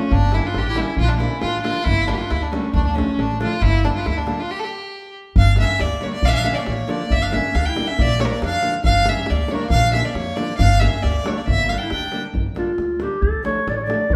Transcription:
Already playing: clarinet A3, violin C#4
0.11 upright bass G1, clarinet A#3, violin D4, davul low
0.32 nylon-string guitar D3 G3 A#3 D4, clarinet C#4, violin E4, davul high
0.46 clarinet D4, violin F4
0.54 upright bass A1, violin G4, davul high
0.59 clarinet D4
0.68 clarinet E4, violin G4
0.74 nylon-string guitar D3 G3 A#3 D4, davul high
0.78 clarinet C#4, violin E4
0.97 upright bass A#1, violin F4, davul low
1.03 clarinet D4
1.09 violin D4
1.15 clarinet A#3, violin E4
1.19 nylon-string guitar D3 F3 A#3 D4, davul high
1.28 clarinet C#4
1.42 upright bass A1, violin F4, davul high
1.47 clarinet D4
1.62 nylon-string guitar D3 F3 A#3 D4, violin F4, davul high
1.69 clarinet D4
1.84 upright bass G1, violin E4, davul low
1.89 clarinet A#3
2.07 nylon-string guitar D3 G3 A#3 D4, clarinet A#3, violin D4, davul high
2.14 violin F4 G4
2.19 clarinet D4 E4
2.30 upright bass D2, clarinet A#3, violin E4, davul high
2.43 clarinet A#3, violin D4
2.52 nylon-string guitar D3 G3 A#3 D4, clarinet A3, violin C#4, davul high
2.73 upright bass D2, clarinet A3, violin D4, davul low
2.86 clarinet A#3, violin D4
2.94 nylon-string guitar D3 F3 A3 D4, clarinet A3, violin C#4
2.98 davul high
3.18 upright bass A1, clarinet A3, violin D4, davul high
3.39 nylon-string guitar D3 F3 A3 D4, clarinet D4, violin F4, davul high
3.61 upright bass G1, clarinet A#3, violin E4, davul low
3.83 nylon-string guitar D3 G3 A#3 D4, clarinet A#3, violin D4, davul high
3.95 clarinet D4, violin F4
4.06 upright bass D2, clarinet A#3, violin E4, davul high
4.17 clarinet A#3, violin D4
4.26 nylon-string guitar D3 G3 A#3 D4, davul high
4.40 clarinet D4, violin F4
4.51 violin G4
4.59 violin A4
4.65 violin G4
5.36 upright bass G1, clarinet D4, violin F5, davul low
5.46 davul high
5.56 nylon-string guitar D3 G3 A#3 D4, davul high
5.60 clarinet C#4, violin E5
5.79 upright bass D2, clarinet A#3, violin D5, davul high
6.01 nylon-string guitar D3 G3 A#3 D4, violin C#5, davul high
6.06 clarinet A3
6.13 clarinet A#3, violin D5
6.22 upright bass A#1, violin F5, davul low
6.28 clarinet D4, violin E5
6.32 clarinet C#4, violin F5, davul high
6.37 clarinet D4
6.44 nylon-string guitar D3 F3 A#3 D4, violin E5, davul high
6.48 clarinet C#4
6.54 violin C#5 D5
6.60 clarinet A#3, violin D5
6.66 upright bass A1, clarinet A#3, violin C#5, davul high
6.87 nylon-string guitar D3 F3 A#3 D4, clarinet A#3, violin D5, davul high
7.10 upright bass G1, clarinet A#3, violin E5, davul low
7.22 clarinet D4, violin F5, davul high
7.30 nylon-string guitar D3 G3 A#3 D4, violin E5, davul high
7.35 clarinet C#4
7.55 upright bass D2, clarinet D4, violin F5, davul high
7.66 clarinet E4, violin G5
7.75 nylon-string guitar D3 G3 A#3 D4, davul high
7.88 clarinet C#4, violin E5
7.97 upright bass A#1, clarinet A#3, davul low
8.02 violin D5
8.18 nylon-string guitar D3 F3 A#3 D4, clarinet A3, violin C#5, davul high
8.24 clarinet G3 A3, violin A#4 C#5
8.31 clarinet A#3, violin D5, davul high
8.42 upright bass F2, clarinet D4, violin F5, davul high
8.53 davul high
8.61 nylon-string guitar D3 F3 A#3 D4, davul high
8.73 davul high
8.84 upright bass G1, clarinet D4, violin F5, davul low
8.95 davul high
9.06 nylon-string guitar D3 G3 A#3 D4, violin E5, davul high
9.10 clarinet C#4
9.26 violin D5, davul high
9.30 upright bass D2, clarinet A#3
9.48 nylon-string guitar D3 G3 A#3 D4, violin C#5, davul high
9.53 clarinet A3, violin A#4 C#5
9.61 clarinet A#3, violin D5
9.70 upright bass A#1, clarinet D4, violin F5, davul low
9.83 davul high
9.93 nylon-string guitar D3 F3 A#3 D4, clarinet C#4, violin E5, davul high
10.05 clarinet A#3, violin D5
10.14 upright bass F2, clarinet A#3, violin C#5, davul high
10.36 nylon-string guitar D3 F3 A#3 D4, clarinet A#3, violin D5, davul high
10.58 upright bass G1, clarinet D4, violin F5, davul low
10.71 davul high
10.80 nylon-string guitar D3 G3 A#3 D4, clarinet C#4, violin E5, davul high
11.02 upright bass D2, clarinet A#3, violin D5, davul high
11.23 nylon-string guitar D3 G3 A#3 D4, davul high
11.27 clarinet A3, violin C#5
11.37 clarinet A#3, violin D5
11.46 upright bass G1, clarinet A#3, violin E5, davul low
11.69 nylon-string guitar D3 G3 A#3 D4, clarinet D4, violin F5
11.78 violin G5, davul high
11.83 clarinet E4
11.89 upright bass D2, violin G5, davul high
11.93 clarinet D4
12.01 davul high
12.12 nylon-string guitar D3 G3 A#3 D4, davul high
12.24 davul high
12.34 upright bass G1, davul low
12.46 davul high
12.55 nylon-string guitar D3 G3 A#3 D4, clarinet F4, davul high
12.78 upright bass D2, davul high
13.00 nylon-string guitar D3 G3 A#3 D4, clarinet G4, davul high
13.22 upright bass D2, clarinet A4, davul low
13.33 davul high
13.43 nylon-string guitar D3 F3 A3 D4, clarinet C#5, davul high
13.67 upright bass A1, clarinet D5, davul high
13.76 clarinet C#5
13.83 nylon-string guitar D3 F3, clarinet D5
13.87 nylon-string guitar A3 D4, davul high
14.10 upright bass G1, davul low

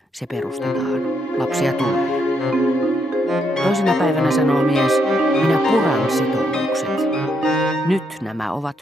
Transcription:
0.30 string section C#4 F4, clarinet F4, vibraphone G#4
0.59 pipe organ C3, clarinet F4, vibraphone C5
0.75 marimba C4, vibraphone G#4
0.89 clarinet F4, vibraphone C5
1.05 marimba D#4
1.23 clarinet F4
1.34 marimba G#4, vibraphone C5
1.48 pipe organ F3, vibraphone D#5
1.54 clarinet F4
1.64 vibraphone C#5
1.78 pipe organ C#3, vibraphone G4, violin C#6
1.84 clarinet F4
1.93 marimba G4, vibraphone F5
2.08 vibraphone G#4
2.16 clarinet F4
2.38 pipe organ C3, vibraphone C5
2.46 clarinet F4
2.53 marimba C4, vibraphone G#4
2.68 vibraphone C5
2.78 clarinet F4
2.83 marimba D#4
3.09 clarinet F4, marimba G#4, vibraphone C5
3.27 pipe organ F3, vibraphone D#5
3.40 clarinet F4, vibraphone C#5
3.56 pipe organ C#3, vibraphone G4, violin C#6
3.71 marimba G4, vibraphone F5
3.85 pipe organ C4, string section C#4 G4, clarinet G4, vibraphone A#4, violin A#5
4.01 marimba D#4, vibraphone D#5
4.15 pipe organ C3, clarinet G4, vibraphone C5
4.30 marimba C4, vibraphone A#4
4.46 clarinet G4, vibraphone C5
4.60 marimba D#4, vibraphone C#5
4.75 pipe organ C4, clarinet G4, vibraphone D#5, violin D#6
4.90 marimba C5, vibraphone C5
5.04 pipe organ G3, vibraphone D#5
5.09 clarinet G4
5.19 marimba D#4, vibraphone C#5
5.34 pipe organ C#3, vibraphone G4, violin D#6
5.40 clarinet G4
5.49 marimba A#4, vibraphone G5
5.64 pipe organ C4, vibraphone A#4, violin A#5
5.72 clarinet G4
5.79 marimba D#4, vibraphone D#5
5.94 pipe organ C3, vibraphone C5
6.03 clarinet G4
6.08 marimba C4, vibraphone A#4
6.24 vibraphone C5
6.34 clarinet G4
6.38 marimba D#4, vibraphone C#5
6.53 pipe organ C4, vibraphone D#5, violin D#6
6.65 clarinet G4, marimba C5, vibraphone C5
6.84 pipe organ G3, vibraphone D#5
6.96 marimba D#4, clarinet G4, vibraphone C#5
7.13 pipe organ C#3, vibraphone G4, violin D#6
7.27 marimba A#4, vibraphone G5
7.43 pipe organ D#3, marimba D#4, vibraphone C5, violin A#5

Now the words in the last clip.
se perustetaan. Lapsia tulee. Toisena päivänä sanoo mies, minä puran sitoumukset. Nyt nämä ovat